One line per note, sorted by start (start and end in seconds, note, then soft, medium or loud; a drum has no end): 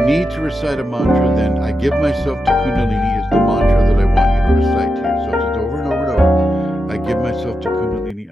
0.00 0.72 A1 medium
0.00 0.98 D3 soft
0.00 1.04 A3 soft
0.00 1.05 C4 soft
0.00 1.06 G4 soft
0.00 0.74 C5 soft
0.00 0.73 D5 medium
0.00 1.06 E5 medium
0.76 muted upright bass stroke soft
0.99 2.73 D3 soft
0.99 2.74 F#3 soft
1.04 2.14 D2 medium
1.04 2.76 C4 soft
1.04 1.87 C5 medium
1.04 2.73 F#5 soft
1.10 2.78 D4 soft
1.91 2.49 D5 medium
2.18 2.45 C2 soft
2.47 2.73 F#1 soft
2.47 4.15 A#4 soft
2.47 3.28 G5 medium
2.75 3.57 G1 medium
3.31 6.18 D3 soft
3.31 6.18 G3 soft
3.31 4.44 A#3 soft
3.31 6.19 F4 soft
3.31 3.58 F5 medium
3.61 4.43 F1 medium
3.61 4.13 D5 medium
4.17 5.06 G5 medium
4.46 6.14 D2 medium
4.46 6.18 A#3 soft
4.46 6.19 C4 soft
4.46 6.19 G4 soft
5.04 5.31 F5 medium
5.33 5.91 A#4 medium
5.91 6.15 D#5 medium
6.14 7.88 D#2 medium
6.14 7.92 D#3 soft
6.14 7.92 F#3 soft
6.14 6.19 C5 soft
6.14 7.01 C#5 medium
6.19 7.93 C#4 soft
6.19 7.66 F#4 soft
6.19 7.93 F5 soft
7.06 7.59 C5 medium
7.66 8.10 F#4 soft
7.66 8.10 A#4 soft
7.91 8.10 G#1 soft